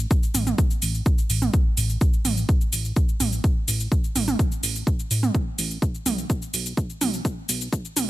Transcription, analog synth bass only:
0.35 0.54 A1 medium
0.82 1.02 A1 medium
1.30 1.50 A1 medium
1.77 1.97 A1 medium
2.25 2.45 A1 medium
2.73 2.92 A1 medium
3.20 3.40 A1 medium
3.68 3.88 A1 medium
4.15 4.35 A1 medium
4.63 4.83 A1 medium
5.11 5.30 A2 medium
5.58 5.78 A1 medium
6.06 6.26 B1 loud
6.54 6.73 B1 medium
7.01 7.21 B1 medium
7.49 7.69 B1 medium
7.96 8.09 B1 loud

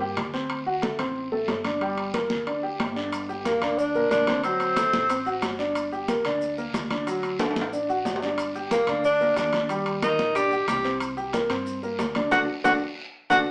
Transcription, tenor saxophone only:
0.00 0.30 A#3 medium
3.45 3.80 A#3 medium
3.78 4.10 D4 loud
4.11 4.42 D4 medium
4.44 5.55 C4 loud
8.72 9.02 A#3 medium
9.05 9.35 D4 loud
9.37 9.68 D4 medium
10.03 10.33 D#4 medium
10.35 10.66 G4 loud
10.68 10.99 G4 medium
12.32 12.40 F#4 medium
12.65 12.73 F#4 medium
13.30 13.38 F#4 loud

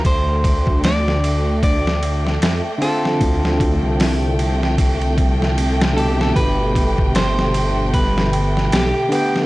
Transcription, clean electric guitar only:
0.06 0.84 C5 loud
0.85 1.59 D5 loud
1.64 2.77 D5 loud
2.82 3.95 A4 medium
5.97 6.20 A4 medium
6.21 6.35 A4 loud
6.36 7.15 B4 loud
7.16 7.94 C5 loud
7.94 8.75 B4 loud
8.73 9.45 G4 loud

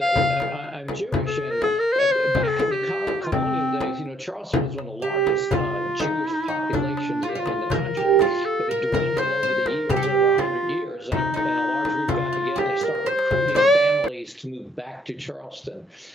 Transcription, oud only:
5.02 5.51 G4 medium
5.51 6.00 F4 medium
6.00 6.47 D#4 medium
6.48 6.74 D#4 medium
6.74 7.24 D4 medium
7.23 7.34 F4 medium
7.35 7.71 F4 medium
7.71 7.96 A#4 medium
7.97 8.21 G4 medium
8.22 8.71 F4 medium
8.71 8.93 A#4 medium
8.94 9.18 A#4 medium
9.18 9.42 C5 medium
9.43 9.90 C5 medium
9.90 9.96 G4 medium
9.96 10.02 A4 medium
10.03 10.39 G4 medium
10.38 10.81 F4 medium
11.12 11.33 D#4 medium
11.34 12.08 D#4 medium
12.09 12.31 F4 medium
12.33 12.58 F4 medium
12.56 12.81 G4 medium
12.81 13.06 A#4 medium
13.06 13.47 C5 medium
13.48 13.56 C5 medium
13.56 14.08 D5 medium

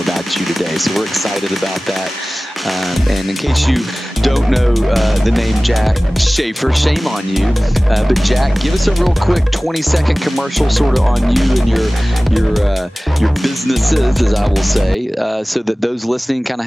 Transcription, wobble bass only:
2.96 3.05 G1 loud
3.46 3.75 D2 medium
4.16 4.55 A1 loud
4.56 4.95 G1 loud
4.96 5.25 G1 loud
5.26 5.85 A#1 loud
5.86 6.15 F1 loud
6.16 6.25 G1 loud
6.66 6.95 D2 loud
7.36 7.75 A1 medium
7.76 8.15 G1 loud
8.16 8.45 G1 medium
8.46 8.75 G1 loud
8.76 9.15 F1 loud
9.16 9.35 G2 loud
9.36 9.45 G1 loud
9.86 10.15 D2 medium
10.56 10.95 A1 loud
10.96 11.35 G1 loud
11.36 11.65 G1 loud
11.66 12.25 A#1 loud
12.26 12.55 F1 loud
12.56 12.65 G1 loud
13.06 13.35 D2 loud
13.76 14.15 A1 loud
14.16 14.55 G1 loud
14.56 14.85 G1 loud
14.86 14.94 A1 loud

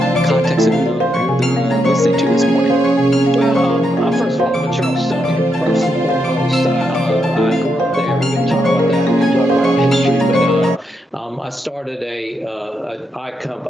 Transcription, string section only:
0.00 0.82 F4 medium
0.00 0.82 C5 medium
0.99 4.21 G#4 medium
0.99 4.21 C#5 medium
4.39 7.61 F4 medium
4.39 7.61 C5 medium
7.80 10.77 G#4 medium
7.80 10.77 C#5 medium

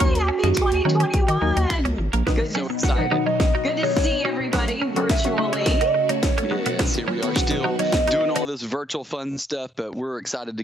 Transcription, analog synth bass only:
0.00 0.31 D#2 loud
0.44 0.53 F#2 medium
0.72 0.81 D#2 loud
0.85 1.05 D#3 loud
1.28 1.38 D#3 loud
1.42 1.52 D#2 medium
1.57 1.66 D#2 medium
1.85 1.94 C#2 medium
1.98 2.09 G#1 medium
2.13 2.23 A#1 loud

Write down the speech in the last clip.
Happy 2021. Good so to, excited. Good, good to see everybody virtually. Yes, here we are still doing all this virtual fun stuff, but we're excited to